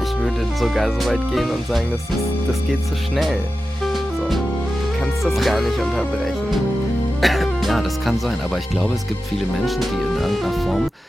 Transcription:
Already playing: A#1 F3 A#3 C4 D#4 G4 C5 F5 G5 D6
0.25 F4
0.51 D4
0.81 C#4
1.00 brush sweep, snare, hi-hat pedal
1.10 C4
1.37 C2 D#4
1.74 D#2, snare
2.10 D2 F3 G#3 C4 D4 G#4 C5 G#5, brush sweep, snare
3.21 brush sweep, snare, hi-hat pedal
3.81 G4
3.94 snare
4.11 E4
4.29 C#2 F3 G#3 B3 C#4 B4 G5 C#6, brush sweep, snare
4.34 F4 G4
4.67 G#4
4.92 A#4
5.22 G4
5.41 brush sweep, snare, hi-hat pedal
5.50 G#4
5.78 F4
6.04 C#4
6.35 G#3
6.48 C2 A#4 C5 C6
6.52 D#3 G3 A#3 C4 G4, brush sweep, snare
6.61 G3
6.88 A#3
7.12 D4
7.35 G4
7.51 F4
7.62 brush sweep, snare, hi-hat pedal
7.69 D#4
8.70 G1, brush sweep
9.48 A#3 C4 D4 G4
9.62 F#4
9.81 brush sweep, snare, hi-hat pedal
9.88 G4
10.17 A#1 G#4
10.42 F4
10.57 F1
10.73 E4

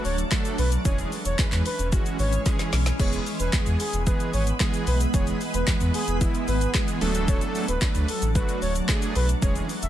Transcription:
Already playing: F#3 A3 D4
0.05 D1 C#5, open hi-hat, shaker
0.18 closed hi-hat, shaker
0.31 F#3 A3 D4 A4, kick, snare, clap, closed hi-hat, shaker
0.45 closed hi-hat, shaker
0.58 B1 B4, open hi-hat, shaker
0.72 closed hi-hat, shaker
0.85 E1 E3 G#3 C#4 G#4 C#5, kick, closed hi-hat, shaker
0.98 closed hi-hat, shaker
1.12 open hi-hat, shaker
1.25 E1 C#5, closed hi-hat, shaker
1.39 E2 E3 G#3 C#4 B4, kick, snare, clap, closed hi-hat, shaker
1.52 E2, clap, closed hi-hat, shaker
1.66 B4, open hi-hat, shaker
1.79 E1, closed hi-hat, shaker
1.92 E3 G#3 C#4 F#4, kick, closed hi-hat, shaker
2.06 closed hi-hat, shaker
2.19 G#1 C#5, open hi-hat, shaker
2.33 closed hi-hat, shaker
2.46 E3 G#3 C#4 G#4, kick, snare, closed hi-hat, shaker
2.59 snare, closed hi-hat, shaker
2.73 B1, snare, open hi-hat, shaker
2.86 snare, closed hi-hat, shaker
2.99 E1 E3 G#3 B3 G#4 C#5, kick, crash, shaker
3.13 closed hi-hat, shaker
3.26 open hi-hat, shaker
3.40 E1 B4, closed hi-hat, shaker
3.53 E2 E3 G#3 B3 G#4, kick, snare, clap, closed hi-hat, shaker
3.66 E2, closed hi-hat, shaker
3.80 G#4, open hi-hat, shaker
3.93 E1, closed hi-hat, shaker
4.06 E3 G#3 B3 G#4 B4, kick, closed hi-hat, shaker
4.20 closed hi-hat, shaker
4.33 G#1 C#5, open hi-hat, shaker
4.47 closed hi-hat, shaker
4.60 E3 G#3 B3 G#4, kick, snare, clap, closed hi-hat, shaker
4.74 closed hi-hat, shaker
4.87 B1 B4, open hi-hat, shaker
5.01 closed hi-hat, shaker
5.14 E1 E3 G#3 B3 G#4 C#5, kick, closed hi-hat, shaker
5.27 closed hi-hat, shaker
5.41 open hi-hat, shaker
5.54 E1 B4, closed hi-hat, shaker
5.67 E2 E3 G#3 B3 B4, kick, snare, clap, closed hi-hat, shaker
5.81 E2, closed hi-hat, shaker
5.94 G#4, open hi-hat, shaker
6.07 E1, closed hi-hat, shaker
6.21 E3 G#3 B3 E4, kick, closed hi-hat, shaker
6.34 closed hi-hat, shaker
6.48 G#1 B4, open hi-hat, shaker
6.61 closed hi-hat, shaker
6.74 E3 G#3 B3 G#4, kick, snare, clap, closed hi-hat, shaker
6.88 closed hi-hat, shaker
7.01 D1 F#3 A3 D4 A4, open hi-hat, shaker
7.15 closed hi-hat, shaker
7.28 C#5, kick, closed hi-hat, shaker
7.41 closed hi-hat, shaker
7.55 open hi-hat, shaker
7.68 D1 B4, closed hi-hat, shaker
7.81 D2 F#3 A3 D4 B4, kick, snare, clap, closed hi-hat, shaker
7.95 D2, closed hi-hat, shaker
8.08 A4, open hi-hat, shaker
8.22 A1, closed hi-hat, shaker
8.35 F#3 A3 D4 F#4 B4, kick, closed hi-hat, shaker
8.48 closed hi-hat, shaker
8.62 D1 C#5, open hi-hat, shaker
8.75 closed hi-hat, shaker
8.89 F#3 A3 D4 G#4, kick, snare, clap, closed hi-hat, shaker
9.02 closed hi-hat, shaker
9.15 B1 B4, open hi-hat, shaker
9.29 closed hi-hat, shaker
9.42 E1 E3 G#3 C#4 G#4 C#5, kick, closed hi-hat, shaker
9.56 closed hi-hat, shaker
9.69 open hi-hat, shaker
9.82 E1 E5, closed hi-hat, shaker

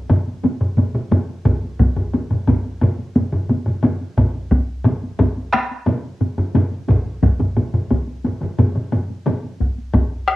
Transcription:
0.10 taiko low-mid, taiko mid, taiko high
0.28 taiko high
0.44 taiko low-mid, taiko mid, taiko high
0.61 taiko low-mid, taiko mid, taiko high
0.77 taiko low-mid, taiko mid, taiko high
0.95 taiko low-mid, taiko mid, taiko high
1.11 taiko low-mid, taiko mid, taiko high
1.29 taiko high
1.45 taiko, taiko low-mid, taiko mid, taiko high
1.64 taiko high
1.79 taiko, taiko low-mid, taiko mid, taiko high
1.96 taiko low-mid, taiko mid
2.13 taiko low-mid, taiko mid, taiko high
2.31 taiko low-mid, taiko mid, taiko high
2.47 taiko, taiko low-mid, taiko mid, taiko high
2.65 taiko high
2.81 taiko low-mid, taiko mid, taiko high
2.99 taiko high
3.16 taiko low-mid, taiko mid, taiko high
3.32 taiko low-mid, taiko mid, taiko high
3.49 taiko low-mid, taiko mid, taiko high
3.66 taiko low-mid, taiko mid, taiko high
3.83 taiko low-mid, taiko mid, taiko high
4.01 taiko high
4.17 taiko, taiko low-mid, taiko mid, taiko high
4.35 taiko high
4.51 taiko, taiko high
4.84 taiko low-mid, taiko mid, taiko high
5.04 taiko high
5.19 taiko, taiko low-mid, taiko mid, taiko high
5.38 taiko high
5.53 taiko rim, taiko high
5.71 taiko high
5.86 taiko low-mid, taiko mid, taiko high
6.05 taiko high
6.21 taiko low-mid, taiko mid, taiko high
6.38 taiko low-mid, taiko mid, taiko high
6.55 taiko low-mid, taiko mid, taiko high
6.72 taiko high
6.88 taiko, taiko low-mid, taiko mid, taiko high
7.05 taiko high
7.23 taiko, taiko low-mid, taiko mid, taiko high
7.40 taiko low-mid, taiko mid, taiko high
7.57 taiko low-mid, taiko mid, taiko high
7.74 taiko low-mid, taiko mid, taiko high
7.91 taiko, taiko low-mid, taiko mid, taiko high
8.07 taiko high
8.24 taiko low-mid, taiko mid, taiko high
8.41 taiko low-mid, taiko mid, taiko high
8.59 taiko low-mid, taiko mid, taiko high
8.76 taiko low-mid, taiko mid, taiko high
8.92 taiko low-mid, taiko mid, taiko high
9.10 taiko high
9.26 taiko low-mid, taiko mid, taiko high
9.45 taiko high
9.60 taiko, taiko high
9.78 taiko high
9.94 taiko, taiko low-mid, taiko high
10.28 taiko rim

